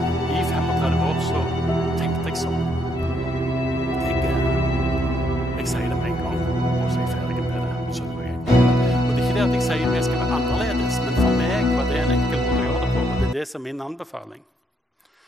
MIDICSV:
0, 0, Header, 1, 14, 480
1, 0, Start_track
1, 0, Tempo, 888889
1, 192, Time_signature, 3, 2, 24, 8
1, 2113, Tempo, 914634
1, 4513, Tempo, 895522
1, 7113, End_track
2, 0, Start_track
2, 0, Title_t, "Violin section"
2, 0, Program_c, 0, 48
2, 0, Note_on_c, 0, 78, 36
2, 0, Note_on_c, 0, 81, 39
2, 0, Note_on_c, 0, 82, 35
2, 408, Note_off_c, 0, 82, 0
2, 837, Note_off_c, 0, 81, 0
2, 837, Note_on_c, 0, 82, 39
2, 1365, Note_off_c, 0, 78, 0
2, 1368, Note_off_c, 0, 82, 0
2, 4512, Note_on_c, 0, 90, 29
2, 4513, Note_on_c, 0, 88, 29
2, 5477, Note_on_c, 0, 95, 34
2, 6653, Note_off_c, 0, 90, 0
2, 7113, Note_off_c, 0, 88, 0
2, 7113, Note_off_c, 0, 95, 0
2, 7113, End_track
3, 0, Start_track
3, 0, Title_t, "Violin section"
3, 0, Program_c, 1, 48
3, 0, Note_on_c, 1, 78, 43
3, 1609, Note_off_c, 1, 78, 0
3, 1625, Note_on_c, 1, 76, 45
3, 3041, Note_off_c, 1, 76, 0
3, 3063, Note_on_c, 1, 78, 31
3, 4384, Note_off_c, 1, 78, 0
3, 4510, Note_on_c, 1, 78, 49
3, 7113, Note_off_c, 1, 78, 0
3, 7113, End_track
4, 0, Start_track
4, 0, Title_t, "Felt piano"
4, 0, Program_c, 2, 0
4, 0, Control_c, 2, 64, 127
4, 0, Note_on_c, 2, 74, 48
4, 168, Note_off_c, 2, 74, 0
4, 908, Note_on_c, 2, 67, 31
4, 909, Note_on_c, 2, 76, 50
4, 1640, Control_c, 2, 64, 0
4, 1722, Control_c, 2, 64, 127
4, 2117, Note_on_c, 2, 78, 38
4, 2326, Note_off_c, 2, 67, 0
4, 2327, Note_off_c, 2, 76, 0
4, 3074, Control_c, 2, 64, 0
4, 3168, Control_c, 2, 64, 127
4, 3534, Note_off_c, 2, 78, 0
4, 3553, Note_on_c, 2, 76, 25
4, 4492, Note_off_c, 2, 76, 0
4, 4522, Control_c, 2, 64, 0
4, 4606, Control_c, 2, 64, 127
4, 5240, Note_on_c, 2, 66, 26
4, 5243, Note_on_c, 2, 90, 35
4, 6655, Note_off_c, 2, 66, 0
4, 6656, Note_off_c, 2, 90, 0
4, 7113, End_track
5, 0, Start_track
5, 0, Title_t, "Violin section"
5, 0, Program_c, 3, 48
5, 4512, Note_on_c, 3, 71, 51
5, 7113, Note_off_c, 3, 71, 0
5, 7113, End_track
6, 0, Start_track
6, 0, Title_t, "Viola section"
6, 0, Program_c, 4, 48
6, 0, Note_on_c, 4, 64, 40
6, 0, Note_on_c, 4, 67, 41
6, 1605, Note_off_c, 4, 64, 0
6, 1606, Note_off_c, 4, 67, 0
6, 1627, Note_on_c, 4, 67, 44
6, 1629, Note_on_c, 4, 64, 47
6, 3042, Note_off_c, 4, 67, 0
6, 3063, Note_on_c, 4, 71, 30
6, 4384, Note_off_c, 4, 71, 0
6, 4385, Note_off_c, 4, 64, 0
6, 4509, Note_on_c, 4, 64, 50
6, 7113, Note_off_c, 4, 64, 0
6, 7113, End_track
7, 0, Start_track
7, 0, Title_t, "French horn section"
7, 0, Program_c, 5, 60
7, 4513, Note_on_c, 5, 64, 56
7, 4515, Note_on_c, 5, 59, 56
7, 4738, Note_off_c, 5, 64, 0
7, 4739, Note_off_c, 5, 59, 0
7, 5955, Note_on_c, 5, 59, 43
7, 5956, Note_on_c, 5, 64, 44
7, 6137, Note_off_c, 5, 59, 0
7, 6138, Note_off_c, 5, 64, 0
7, 7113, End_track
8, 0, Start_track
8, 0, Title_t, "Trombone section"
8, 0, Program_c, 6, 61
8, 4507, Note_on_c, 6, 54, 53
8, 4511, Note_on_c, 6, 42, 51
8, 4735, Note_off_c, 6, 54, 0
8, 4737, Note_off_c, 6, 42, 0
8, 5955, Note_on_c, 6, 42, 40
8, 5957, Note_on_c, 6, 54, 39
8, 6137, Note_off_c, 6, 42, 0
8, 6138, Note_off_c, 6, 54, 0
8, 7113, End_track
9, 0, Start_track
9, 0, Title_t, "Cello section"
9, 0, Program_c, 7, 48
9, 0, Note_on_c, 7, 40, 49
9, 1625, Note_on_c, 7, 48, 53
9, 1629, Note_off_c, 7, 40, 0
9, 3041, Note_off_c, 7, 48, 0
9, 3060, Note_on_c, 7, 47, 40
9, 4404, Note_off_c, 7, 47, 0
9, 4510, Note_on_c, 7, 47, 59
9, 7113, Note_off_c, 7, 47, 0
9, 7113, End_track
10, 0, Start_track
10, 0, Title_t, "Harp"
10, 0, Program_c, 8, 46
10, 4512, Note_on_c, 8, 47, 45
10, 4747, Note_off_c, 8, 47, 0
10, 4753, Note_on_c, 8, 47, 36
10, 4991, Note_on_c, 8, 59, 36
10, 5230, Note_off_c, 8, 47, 0
10, 5236, Note_on_c, 8, 47, 51
10, 5470, Note_off_c, 8, 47, 0
10, 5476, Note_on_c, 8, 47, 37
10, 5710, Note_off_c, 8, 47, 0
10, 5716, Note_on_c, 8, 47, 35
10, 5946, Note_off_c, 8, 47, 0
10, 5953, Note_on_c, 8, 47, 48
10, 6189, Note_off_c, 8, 47, 0
10, 6195, Note_on_c, 8, 47, 38
10, 6428, Note_off_c, 8, 59, 0
10, 6434, Note_on_c, 8, 59, 37
10, 6666, Note_off_c, 8, 47, 0
10, 6673, Note_on_c, 8, 47, 54
10, 6903, Note_off_c, 8, 47, 0
10, 6909, Note_on_c, 8, 47, 38
10, 7113, Note_off_c, 8, 47, 0
10, 7113, Note_off_c, 8, 59, 0
10, 7113, End_track
11, 0, Start_track
11, 0, Title_t, "Timpani"
11, 0, Program_c, 10, 47
11, 4511, Note_on_c, 10, 47, 56
11, 5215, Note_off_c, 10, 47, 0
11, 7113, End_track
12, 0, Start_track
12, 0, Title_t, "Synth drone"
12, 0, Program_c, 11, 95
12, 0, Note_on_c, 11, 40, 60
12, 1605, Note_off_c, 11, 40, 0
12, 1618, Note_on_c, 11, 40, 63
12, 4486, Note_off_c, 11, 40, 0
12, 4513, Note_on_c, 11, 35, 59
12, 7113, Note_off_c, 11, 35, 0
12, 7113, End_track
13, 0, Start_track
13, 0, Title_t, "Double bass section"
13, 0, Program_c, 12, 48
13, 0, Note_on_c, 12, 28, 47
13, 1626, Note_on_c, 12, 36, 52
13, 1629, Note_off_c, 12, 28, 0
13, 3042, Note_off_c, 12, 36, 0
13, 3063, Note_on_c, 12, 35, 38
13, 4406, Note_off_c, 12, 35, 0
13, 4509, Note_on_c, 12, 35, 55
13, 7113, Note_off_c, 12, 35, 0
13, 7113, End_track
14, 0, Start_track
14, 0, Title_t, "Taiko and cinematic ensemble drums"
14, 1629, Note_on_c, 9, 41, 45
14, 1683, Note_off_c, 9, 41, 0
14, 4511, Note_on_c, 9, 41, 71
14, 4565, Note_off_c, 9, 41, 0
14, 5235, Note_on_c, 9, 41, 60
14, 5289, Note_off_c, 9, 41, 0
14, 5595, Note_on_c, 9, 41, 58
14, 5649, Note_off_c, 9, 41, 0
14, 5954, Note_on_c, 9, 41, 72
14, 6008, Note_off_c, 9, 41, 0
14, 6673, Note_on_c, 9, 41, 62
14, 6726, Note_off_c, 9, 41, 0
14, 7033, Note_on_c, 9, 41, 54
14, 7086, Note_off_c, 9, 41, 0
14, 7113, End_track
0, 0, End_of_file